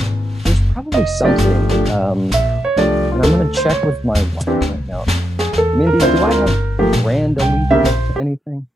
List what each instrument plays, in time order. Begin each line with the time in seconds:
Already playing: grand piano E3 A#3 C4 G#4
0.00 upright bass G#1
0.45 upright bass F#1, snare, hi-hat pedal
0.77 muted upright bass stroke
0.92 upright bass F1, grand piano D#5, brush sweep, snare
1.23 grand piano F3 A3 D4 G4 D5
1.38 upright bass G1, snare, hi-hat pedal
1.69 grand piano F3 A3 D4 G4, snare
1.84 upright bass A1, brush sweep, snare
2.31 upright bass A#1, grand piano E5, snare, hi-hat pedal
2.63 grand piano C#5, muted upright bass stroke
2.77 upright bass C2, grand piano F3 A3 D4 G4 D5, brush sweep, snare
3.12 grand piano F4
3.23 upright bass D2, grand piano A4, snare, hi-hat pedal
3.54 grand piano C5, snare
3.69 upright bass C#2, grand piano C#5, brush sweep, snare
4.14 upright bass E2, snare, hi-hat pedal
4.47 grand piano E3 C4 D4 G4
4.61 upright bass D2, brush sweep, snare
4.76 upright bass C2
4.92 upright bass A1
5.07 upright bass F2, snare, hi-hat pedal
5.39 grand piano G#4, snare
5.53 upright bass E2, grand piano G#4, brush sweep, snare
5.58 grand piano A4
5.87 grand piano A#4
6.00 upright bass D2, grand piano C4 D4 E4 F4 C5, snare, hi-hat pedal
6.16 snare
6.26 grand piano A4, snare
6.31 grand piano A#4, snare
6.46 upright bass G1, brush sweep, snare
6.79 grand piano F3 A3 A#3 G4
6.93 upright bass A#1, snare, hi-hat pedal
7.38 upright bass C2, grand piano G5, brush sweep, snare
7.71 grand piano C#3 A#3 C4 G4 E5
7.84 upright bass A#1, grand piano C5, snare, hi-hat pedal
8.16 grand piano G4, muted upright bass stroke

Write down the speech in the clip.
There's probably something, um, and I'm going to check with my wife right now. Mindy, do I have brand allegiance to anything?